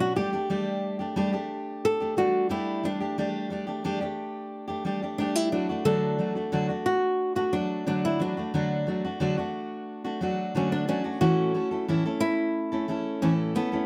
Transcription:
Already playing: B2 F#3 C#4 D4 F#4
0.00 F#4
0.16 G3 A3 D4 G4
0.33 A3 D4 G4
0.50 G3 A3 D4 G4
0.99 A3 D4 G4
1.16 G3 A3 D4 G4
1.33 A3 D4 G4
1.85 A4
2.00 A3 D4 G4
2.17 G3 A3 D4 F#4
2.49 G3 A3 D4 E4 G4
2.83 G3 A3 D4 G4
3.00 A3 D4 G4
3.18 G3 A3 D4 G4
3.50 G3 A3 D4 G4
3.67 A3 D4 G4
3.84 G3 A3 D4 G4
4.01 A3 D4 G4
4.68 A3 D4 G4
4.85 G3 A3 D4 G4
5.02 A3 D4 G4
5.18 G3 A3 D4 G4
5.35 E4
5.52 F#3 A3 D4 F#4
5.69 A3 D4 F#4
5.85 D3 F#3 A3 D4 F#4 A4
6.18 F#3 A3 D4 F#4
6.35 A3 D4 F#4
6.52 D3 F#3 A3 D4 F#4
6.69 A3 D4 F#4
6.86 F#4
7.35 A3 D4 F#4
7.52 F#3 A3 D4 F#4
7.86 D3 F#3 A3 D4 F#4
8.05 E4
8.19 F#3 A3 D4 F#4
8.37 A3 D4 F#4
8.54 D3 F#3 A3 D4 F#4
8.87 F#3 A3 D4 F#4
9.05 A3 D4 F#4
9.20 D3 F#3 A3 D4 F#4
9.37 A3 D4 F#4
10.04 A3 D4 F#4
10.21 F#3 A3 D4 F#4
10.55 D3 F#3 A3 C#4 D4 F#4
10.72 D4
10.88 F#3 A3 C#4 D4 F#4
11.04 A3 D4 F#4
11.21 A2 E3 A3 C#4 E4 F#4 A4
11.54 A3 C#4 E4 A4
11.71 A3 C#4 E4 A4
11.88 A2 E3 A3 C#4 E4 A4
12.05 A3 C#4 E4 A4
12.20 E4
12.72 A3 C#4 E4 A4
12.88 A3 C#4 E4 A4
13.22 A2 E3 A3 C#4 E4 A4
13.55 A3 B3 C#4 E4 A4
13.72 A3 C#4 E4 A4

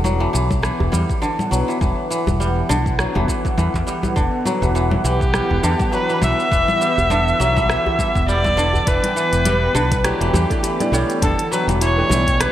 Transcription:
Already playing: E1 D3 E3 B3 F#5
0.04 F#3, low conga, shaker
0.20 E3
0.33 B1 E3, djembe slap, shaker
0.51 kick, low conga, shaker
0.63 E3, cross-stick, shaker
0.80 E1, djembe bass
0.92 E2 G3, djembe tone, low conga, shaker
1.09 kick, shaker
1.22 D3, djembe tone, shaker
1.39 low conga, shaker
1.51 B1 F#3, shaker
1.68 E3, shaker
1.81 E1 E3, kick, low conga, shaker
2.10 E3, shaker
2.27 E1, djembe bass, low conga, shaker
2.40 G3, djembe tone, shaker
2.69 B1 D3, djembe slap, djembe tone, low conga, shaker
2.86 kick, shaker
2.99 F#3, cross-stick, shaker
3.15 E1 E3, low conga, djembe bass
3.28 E3, kick, djembe tone, shaker
3.45 kick, djembe slap, shaker
3.58 E2 E3, low conga, shaker
3.74 E2, kick, djembe slap, shaker
3.87 G3, djembe slap, shaker
4.03 djembe bass, low conga, shaker
4.16 E1 D3, kick, shaker
4.45 F#3, low conga, shaker
4.62 E1 E3, djembe bass, shaker
4.75 E3, shaker
4.91 low conga
5.04 B1 E3 G4, djembe slap, shaker
5.21 kick, shaker
5.34 G3, cross-stick, low conga, shaker
5.50 E1, djembe bass
5.63 E2 D3, djembe tone, shaker
5.79 kick, low conga, shaker
5.92 F#3 B4, djembe tone, shaker
6.09 E3, shaker
6.22 B1 E3 E5, low conga, shaker
6.40 shaker
6.51 E1 E3, kick, shaker
6.68 low conga, shaker
6.81 G3, shaker
6.98 E1, djembe bass, shaker
7.10 D3, djembe tone, low conga, shaker
7.28 shaker
7.40 B1 F#3, djembe slap, djembe tone, shaker
7.57 E3, kick, low conga, shaker
7.70 E3, cross-stick, shaker
7.86 djembe bass
7.99 E3, kick, djembe tone, low conga, shaker
8.15 E1, kick, djembe slap, shaker
8.28 G3 D5, shaker
8.44 kick, djembe slap, low conga, shaker
8.57 D3, djembe slap, shaker
8.74 djembe bass, shaker
8.87 E1 E3 B3 B4 G5, kick, closed hi-hat, shaker
9.04 closed hi-hat, low conga
9.16 E3, shaker
9.33 E1, closed hi-hat, shaker
9.45 G3, closed hi-hat, low conga, shaker
9.75 B1 D3, djembe slap, djembe bass, shaker
9.92 kick, closed hi-hat, low conga, shaker
10.04 E3 F#3 A3 D4 G4 B4, cross-stick, closed hi-hat, shaker
10.21 E1 E3, closed hi-hat
10.33 E2 E3, djembe tone, djembe bass, low conga, shaker
10.50 E3 A3 D4 G4 D5, kick, closed hi-hat, shaker
10.63 E3, closed hi-hat, djembe tone, shaker
10.79 E3 A3 D4 G4 D5, closed hi-hat, low conga, shaker
10.92 B1 E3 G3 A3 D4 G4 C#5, shaker
11.10 closed hi-hat, shaker
11.21 E1 D3 E3 A3 D4 G4 A4 B4, kick, closed hi-hat, low conga, shaker
11.39 closed hi-hat
11.52 F#3 B4, shaker
11.67 E1 E3, closed hi-hat, low conga, shaker
11.81 E3 C#5, closed hi-hat, djembe tone, shaker
11.96 E3 A3 D4 G4 B4
12.08 B1 E3 A3 D4 G5, djembe slap, djembe tone, djembe bass, low conga, shaker
12.13 D5
12.27 kick, closed hi-hat, shaker
12.40 G3 B4, cross-stick, closed hi-hat, shaker

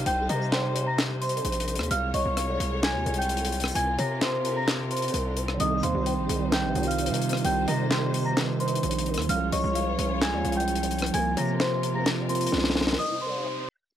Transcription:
Already playing: C3 G3 D#4 C5
0.06 C2 G5 G6, closed hi-hat
0.29 C3 D#5 A#5 A#6, closed hi-hat
0.52 C5 G5 C6, snare, clap
0.76 closed hi-hat
0.87 A#5 A#6
0.99 snare, clap
1.21 C5 C6, closed hi-hat
1.29 closed hi-hat
1.37 closed hi-hat
1.45 A#1, closed hi-hat
1.52 closed hi-hat
1.60 closed hi-hat
1.68 closed hi-hat
1.75 D#2, cross-stick, closed hi-hat
1.83 closed hi-hat
1.91 C2 G#3 F4 C#5 F5 F6, closed hi-hat
2.14 C2 C#5 D#5 C#6, closed hi-hat
2.25 C2
2.37 F5, cross-stick, closed hi-hat
2.60 C2, closed hi-hat
2.83 G#5 G#6, snare, clap
2.95 D#2
3.06 C2, closed hi-hat
3.14 G5, closed hi-hat
3.18 G6, closed hi-hat
3.29 closed hi-hat
3.37 closed hi-hat
3.45 closed hi-hat
3.52 closed hi-hat
3.60 cross-stick, closed hi-hat
3.68 closed hi-hat
3.75 C2 C4 A#4 G#5 G#6, closed hi-hat
3.98 C3 C#5 A#5 A#6, closed hi-hat
4.21 C5 C6, snare, clap
4.45 closed hi-hat
4.56 A#5 A#6
4.68 snare, clap
4.91 C5 C6, closed hi-hat
4.97 closed hi-hat
5.02 closed hi-hat
5.08 closed hi-hat
5.14 C2, closed hi-hat
5.37 closed hi-hat
5.48 cross-stick
5.57 C2 D#3 G3 C4 D#4 C5 D#5 D#6, closed hi-hat
5.63 D#4
5.83 D#2 C5 F5 C6, closed hi-hat
5.95 C2
6.06 G5, closed hi-hat
6.18 A#1
6.29 C2, closed hi-hat
6.38 D#3 G3 C4
6.44 D#4
6.52 G5 G6, snare, clap
6.64 A#1
6.73 C2 D#3 G3 C4, closed hi-hat
6.78 F4
6.83 F5, closed hi-hat
6.88 F6, closed hi-hat
6.98 closed hi-hat
7.06 C3, closed hi-hat
7.14 closed hi-hat
7.22 closed hi-hat
7.29 cross-stick, closed hi-hat
7.37 closed hi-hat
7.42 C2 D#3 G3 C4 G5 G6, closed hi-hat
7.48 D#4
7.68 C3 D#5 A#5 A#6, closed hi-hat
7.76 D#3 G3 C4
7.82 D#4
7.90 C5 G5 C6, snare, clap
8.14 closed hi-hat
8.22 D#3 G3 C4 A#5 A#6
8.28 D#4
8.37 snare, clap
8.57 D#3 G3 C4 C5 C6, closed hi-hat
8.63 D#4
8.68 closed hi-hat
8.75 closed hi-hat
8.83 A#1, closed hi-hat
8.91 closed hi-hat
8.99 closed hi-hat
9.06 closed hi-hat, open hi-hat
9.14 D#2, cross-stick, closed hi-hat
9.22 closed hi-hat
9.26 C2 F3 G#3 C#4 F4 C#5 F5 F6, closed hi-hat
9.32 F4
9.52 C2 C#5 D#5 C#6, closed hi-hat
9.64 C2
9.75 F5, closed hi-hat
9.99 C2, closed hi-hat
10.07 F3 G#3 C#4
10.13 F4
10.21 G#5 G#6, snare, clap
10.33 D#2
10.42 C2 F3 G#3 C#4, closed hi-hat
10.48 F4
10.52 G5, closed hi-hat
10.57 G6, closed hi-hat
10.68 closed hi-hat
10.75 closed hi-hat
10.83 closed hi-hat
10.91 closed hi-hat
10.99 cross-stick, closed hi-hat
11.06 closed hi-hat
11.11 C2 F3 A#3 C4 F4 A#4 G#5 G#6, closed hi-hat
11.17 F4
11.37 C3 C#5 A#5 A#6, closed hi-hat
11.46 F3 A#3 C4
11.52 F4
11.60 C5 C6, cross-stick, snare, clap
11.83 closed hi-hat
11.92 F3 A#3 C4 A#5 A#6
11.98 F4
12.06 snare, clap
12.26 F3 A#3 C4 C5 C6, closed hi-hat
12.32 F4, closed hi-hat
12.41 closed hi-hat
12.47 closed hi-hat
12.52 C2, snare
12.58 snare
12.64 snare
12.70 snare
12.75 snare
12.81 snare
12.87 snare
12.93 snare
12.98 C3 G3 D#4 C5 D#5 D#6, downlifter
13.21 C5 C6

